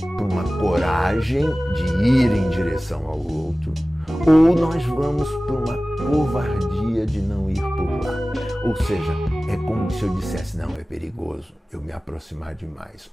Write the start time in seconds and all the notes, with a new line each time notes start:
Already playing: F#2
0.02 F#4
0.30 F#2 F#3 A#3 E4 G#4, open hi-hat
0.46 C#2 G#4, kick, open hi-hat
0.77 A#4, snare, ride
1.25 open hi-hat
1.40 C#2 B4, kick, open hi-hat
1.87 closed hi-hat
2.19 B3 D#4 F4, open hi-hat
2.35 G#1, kick, open hi-hat
2.82 closed hi-hat
3.14 open hi-hat
3.29 D#2, kick, open hi-hat
3.76 closed hi-hat
4.07 E2 D#3 A#3 C#4 F#4, open hi-hat
4.21 A#1 F4, kick, open hi-hat
4.27 F#4
4.55 snare
4.71 closed hi-hat
5.03 open hi-hat
5.18 G#1 G#4, kick, open hi-hat
5.66 G#4, closed hi-hat
5.98 F#3 A#3 C4, open hi-hat
6.13 C2, kick, open hi-hat
6.61 closed hi-hat
6.92 C2
7.08 C#2, kick, open hi-hat
7.55 G4, closed hi-hat
7.87 B3 D#4 F4
8.02 G#1 B4, kick, open hi-hat
8.34 B4, snare
8.49 closed hi-hat
8.80 G#1 G#4, kick, crash
8.96 D#2
9.27 kick
9.32 F#4
9.43 closed hi-hat
9.75 D#2 F#3 A#3 C4
9.90 G#1, kick, open hi-hat
10.22 F#3 A#3 C4
10.37 closed hi-hat
10.68 snare, open hi-hat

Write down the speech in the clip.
para uma coragem de ir em direção ao outro, ou nós vamos para uma covardia de não ir por lá. Ou seja, é como se eu dissesse: não, é perigoso eu me aproximar demais.